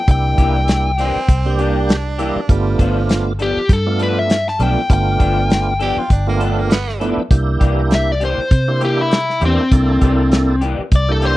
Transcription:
0.08 C2 G3 A#3 D4 E4 G5, kick, closed hi-hat
0.38 C2 E3 A#3 D4 G4, kick, closed hi-hat
0.68 snare, closed hi-hat
0.98 E3 A#3 C4 D4 G4, closed hi-hat
1.16 muted fingered electric bass stroke
1.28 C2, kick, closed hi-hat
1.45 G3 A#3 D4 G4
1.59 E3 A#3 D4 G4, closed hi-hat
1.89 snare, closed hi-hat
2.18 E3 G3 A#3 D4 E4 G4, closed hi-hat
2.36 muted fingered electric bass stroke
2.49 G1 G3 A3 B3 D4 F4, kick, closed hi-hat
2.79 G1 F3 B3 D4 A4, kick, closed hi-hat
3.09 snare, closed hi-hat
3.39 F3 B3 D4 G4 A4, closed hi-hat
3.57 muted fingered electric bass stroke
3.69 G2 A4, kick, closed hi-hat
3.86 A3 B3 D4 F4
3.99 F3 B3 D4 A4 B4, closed hi-hat
4.19 E5
4.30 snare, closed hi-hat
4.48 A5, snare
4.59 B1 F3 A3 B3 D4 F4 A4 G5, closed hi-hat
4.90 G1 A3 B3 D4 F4 G5, kick, closed hi-hat
5.19 G1 F3 B3 D4 A4, kick, closed hi-hat
5.50 snare, closed hi-hat
5.80 F3 B3 D4 G4 A4, closed hi-hat
5.97 F4, muted fingered electric bass stroke
6.10 G1 D4, kick, closed hi-hat
6.27 A3 A#3 B3 D4 F4
6.40 F3 B3 D4 A4, closed hi-hat
6.59 A#3
6.71 B3, snare, closed hi-hat
6.89 snare
7.00 F3 A3 B3 D4 E4 A4, closed hi-hat
7.17 muted fingered electric bass stroke
7.31 C2 A#3 D4 E4 G4, kick, closed hi-hat
7.60 C2 E3 A#3 D4 G4, kick, closed hi-hat
7.91 snare, closed hi-hat
7.95 E5
8.12 D5
8.20 E3 A#3 D4 G4, closed hi-hat
8.25 C5
8.38 muted fingered electric bass stroke
8.51 C3, kick, closed hi-hat
8.68 A#3 D4 E4 G4
8.81 E3 A#3 D4 G4, closed hi-hat
8.85 G4
9.01 E4
9.11 snare, closed hi-hat
9.30 snare
9.41 E2 E3 A#3 D4 E4 G4, closed hi-hat
9.45 C4
9.72 C2 A#3 D4 E4 A4, kick, closed hi-hat
10.01 C2 E3 A#3 D4 G4, kick, closed hi-hat
10.32 snare, closed hi-hat
10.61 E3 A#3 D4 G4, closed hi-hat
10.79 muted fingered electric bass stroke
10.92 C2 D5, kick, closed hi-hat
11.09 A#3 D4 E4 G4 A4
11.21 E3 A#3 D4 G4 C5, closed hi-hat

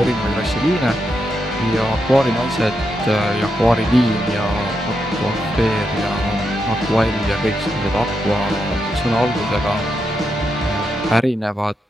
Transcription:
Already playing: B3 G4 D5
0.02 G1 G3 B3 D4 E4 G4, snare, cowbell, crash
0.23 G2 G3 B3 D4 G4, kick, cowbell, crash
0.36 snare
0.44 G1 G2 D3 G3 B3 D4 G4, kick, cowbell, crash
0.65 G1 G3 B3 D4 G4, crash
0.86 G1 G2 D3 G3 B3 D4 G4, snare, cowbell, crash
1.08 G1 G3 B3 D4 G4, kick, cowbell, crash
1.30 G1, cowbell, crash
1.51 G1 G3 B3 D4 G4, crash
1.71 G1 G3 B3 D4 G4, snare, cowbell, crash
1.92 F1 F2 C3 F3 A3 C4 F4 C5, kick, cowbell, crash
2.13 F1 F2 C3 F3 A3 C4 E4 F4, cowbell, crash
2.34 F1 A3 C4 E4 F4, crash
2.39 F3
2.57 F1 F2 C3 F3 A3 C4 F4, snare, cowbell, crash
2.78 F1 F3 A3 C4 F4, kick, cowbell, crash
2.99 F1 G4, cowbell, crash
3.20 F1 A3 C4 F4, crash
3.24 F3
3.41 F1 F3 A3 C4 E4 F4, snare, cowbell, crash
3.62 F2 F3 A3 C4 F4, kick, cowbell, crash
3.83 F1 F2 C3 F3 A3 C4 D4 F4, kick, cowbell, crash
4.04 F1 F3 A3 C4 F4, crash
4.25 F1 F2 C3 F3 A3 C4 F4, snare, cowbell, crash
4.48 F1 F3 A3 C4 F4, kick, cowbell, crash
4.69 F1, cowbell, crash
4.90 F1 F3 A3 B3 C4 F4, crash
5.10 F1 F3 A3 B3 C4 F4, snare, cowbell, crash
5.31 F1 F3 A3 C4 F4, snare, cowbell
5.44 floor tom
5.53 G1 G2 D3 G3 B3 D4 E4 G4 B4, kick, cowbell, crash
5.74 G1 G3 B3 D4 G4, crash
5.95 G1 G2 D3 G3 B3 D4 F4 G4, snare, cowbell, crash
6.17 G1 G3 B3 D4 G4, kick, cowbell, crash
6.38 G1 G4, cowbell, crash
6.59 G1 G3 B3 D4 G4, crash
6.80 G1 G3 B3 D4 E4 G4, snare, cowbell, crash
7.02 G2 G3 B3 D4 G4, kick, cowbell, crash
7.22 G1 G2 D3 G3 B3 D4 G4, kick, cowbell, crash
7.44 G1 G3 B3 D4 G4, crash
7.64 G1 G2 D3 G3 B3 C4 D4 G4, snare, cowbell, crash
7.86 G1 G3 B3 D4 G4, kick, cowbell, crash
8.07 G1, cowbell, crash
8.28 G1 G3 B3 C4 D4 G4, crash
8.49 G1 G3 B3 D4 G4, snare, cowbell, crash
8.70 G2 G3 B3 D4 G4, kick, cowbell, crash
8.83 snare
8.91 D1 D2 A2 D3 F3 A3 D4 F4 A4, kick, cowbell, crash
9.12 D1 D3 A3 F4, crash
9.32 D1 D2 A2 D3 A3 E4 F4, snare, cowbell, crash
9.55 D1 D3 A3 F4, kick, cowbell, crash
9.77 D1 D4, cowbell, crash
9.96 D1 D3 A3 F4, crash
10.18 D1 A2 D3 A3 F4, snare, cowbell, crash
10.40 D2 D3 A3 F4, kick, cowbell, crash
10.61 D1 D2 A2 D3 A3 F4, kick, cowbell, crash
10.81 D1 D3 A3 F4, crash
11.02 D1 D2 A2 D3 A3 F4, snare, cowbell, crash

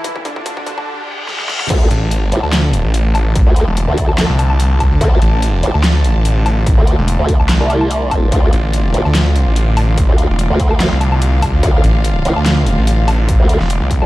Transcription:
Already playing: D2 D3 E3 A3 E4 G4, riser
0.04 kick, closed hi-hat
0.16 kick
0.25 D3 D4, kick, closed hi-hat
0.36 kick
0.46 kick, closed hi-hat
0.57 kick
0.67 kick, closed hi-hat
0.78 kick, low woodblock
0.87 reverse cymbal
1.29 snare
1.40 snare
1.49 snare
1.60 snare
1.70 D2 D3 A3 F4 D5 A5, kick, closed hi-hat, crash
1.91 A1, closed hi-hat
2.11 closed hi-hat
2.32 A1, closed hi-hat
2.43 D2, low woodblock
2.53 snare, clap, closed hi-hat
2.73 closed hi-hat
2.85 A1
2.94 closed hi-hat
3.15 closed hi-hat, low woodblock
3.36 kick, closed hi-hat
3.47 D2
3.56 closed hi-hat
3.67 E1
3.77 closed hi-hat
3.88 D2
3.98 kick, closed hi-hat
4.09 low woodblock
4.18 snare, clap, closed hi-hat
4.29 C2
4.39 closed hi-hat, low woodblock
4.50 low woodblock
4.60 closed hi-hat
4.80 kick, closed hi-hat, low woodblock
4.91 D2
5.01 D2, kick, closed hi-hat
5.22 A1, closed hi-hat
5.42 closed hi-hat
5.63 A1, closed hi-hat
5.74 D2, low woodblock
5.84 snare, clap, closed hi-hat
6.04 closed hi-hat
6.16 A1
6.25 closed hi-hat
6.46 closed hi-hat, low woodblock
6.67 kick, closed hi-hat
6.78 D2
6.87 closed hi-hat
6.98 E1
7.08 closed hi-hat
7.19 D2
7.29 kick, closed hi-hat
7.40 C2, low woodblock
7.49 snare, clap, closed hi-hat
7.61 C2
7.70 closed hi-hat, low woodblock
7.81 low woodblock
7.91 closed hi-hat
8.11 kick, closed hi-hat, low woodblock
8.32 D2 F5, kick, closed hi-hat
8.53 A1, closed hi-hat
8.73 closed hi-hat
8.94 A1, closed hi-hat
9.05 D2, low woodblock
9.15 snare, clap, closed hi-hat
9.36 closed hi-hat
9.47 A1
9.56 closed hi-hat
9.77 open hi-hat, low woodblock
9.98 kick, closed hi-hat
10.09 D2
10.18 closed hi-hat
10.29 E1
10.39 closed hi-hat
10.50 D2
10.60 kick, closed hi-hat
10.71 low woodblock
10.80 snare, clap, closed hi-hat
10.91 C2
11.01 closed hi-hat, low woodblock
11.12 low woodblock
11.22 closed hi-hat
11.42 kick, open hi-hat, low woodblock
11.53 D2
11.63 D2, kick, closed hi-hat
11.84 A1, closed hi-hat
12.04 closed hi-hat
12.25 A1, closed hi-hat
12.36 D2, low woodblock
12.46 snare, clap, closed hi-hat
12.67 closed hi-hat
12.78 A1
12.87 closed hi-hat
13.08 open hi-hat, low woodblock
13.29 kick, closed hi-hat
13.40 D2
13.49 closed hi-hat
13.60 E1, snare
13.70 closed hi-hat
13.81 C2
13.91 kick, closed hi-hat
14.02 D2, low woodblock

